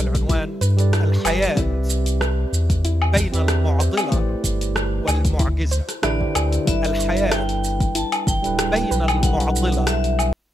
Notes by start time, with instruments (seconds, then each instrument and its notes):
Already playing: sub bass B1, tine electric piano G3 G4 A4 B4 D5 E5
0.15 kick, open hi-hat, shaker
0.29 synth arpeggio sound E4, kick, open hi-hat, shaker
0.61 sub bass G2, synth arpeggio sound B4, open hi-hat, shaker
0.76 tine electric piano G3 G4 A4 B4 D5, open hi-hat, shaker
0.93 synth arpeggio sound E4, cross-stick, open hi-hat, shaker
1.25 sub bass G1, synth arpeggio sound B4, open hi-hat, low woodblock, shaker
1.42 open hi-hat, shaker
1.55 sub bass C2, tine electric piano C4 G4 B4 D5, synth arpeggio sound E4, kick, open hi-hat, shaker
1.59 tine electric piano E5
1.90 shaker
2.06 open hi-hat, shaker
2.21 synth arpeggio sound B4, cross-stick, shaker
2.52 sub bass E2, shaker
2.70 kick, open hi-hat, shaker
2.85 synth arpeggio sound E4, open hi-hat, shaker
3.02 low woodblock
3.16 kick, cross-stick, shaker
3.32 sub bass E2, tine electric piano C4 G4 B4 D5 E5, open hi-hat, shaker
3.48 cross-stick, open hi-hat, shaker
3.80 synth arpeggio sound C5, open hi-hat, shaker
3.97 open hi-hat, low woodblock, shaker
4.10 sub bass A1, tine electric piano A3 E4 G4 B4 C5 D5, kick, open hi-hat, shaker
4.44 sub bass G1, kick, open hi-hat, shaker
4.61 open hi-hat, shaker
4.76 cross-stick, shaker
5.08 sub bass D2, open hi-hat, low woodblock, shaker
5.25 kick, open hi-hat, shaker
5.39 synth arpeggio sound E4, kick, open hi-hat, shaker
5.71 synth arpeggio sound C5, open hi-hat, shaker
5.89 cross-stick, open hi-hat, shaker
6.02 sub bass A1, tine electric piano D3 D4 E4 G4 B4, vibraphone D5, synth arpeggio sound E5, cross-stick, open hi-hat, shaker
6.20 tine electric piano D3 D4 E4 G4 C5, kick
6.35 sub bass D2, synth arpeggio sound A4, open hi-hat, low woodblock, shaker
6.53 open hi-hat, shaker
6.65 sub bass G1, tine electric piano G3 D4 E4 A4 B4, synth arpeggio sound E4, vibraphone E5, kick, open hi-hat, shaker
6.85 open hi-hat, shaker
7.00 shaker
7.17 open hi-hat, shaker
7.31 synth arpeggio sound A4, vibraphone G5, cross-stick, open hi-hat, shaker
7.49 open hi-hat, shaker
7.64 shaker
7.80 kick, open hi-hat, shaker
7.95 synth arpeggio sound E4, vibraphone A5, open hi-hat, shaker
8.12 open hi-hat, low woodblock, shaker
8.27 sub bass G1, vibraphone G5, kick, shaker
8.42 sub bass D1, tine electric piano G3 D4 E4 A4, open hi-hat, shaker
8.46 tine electric piano B4
8.59 cross-stick, open hi-hat, shaker
8.76 open hi-hat, shaker
8.91 sub bass B1, synth arpeggio sound B4, shaker
9.08 open hi-hat, low woodblock, shaker
9.21 tine electric piano G3 D4 E4 A4 B4, vibraphone F#5, kick, open hi-hat, shaker
9.40 open hi-hat, shaker
9.56 shaker
9.72 open hi-hat, shaker
9.87 vibraphone E5, cross-stick, open hi-hat, shaker
10.04 open hi-hat, shaker
10.19 low woodblock, shaker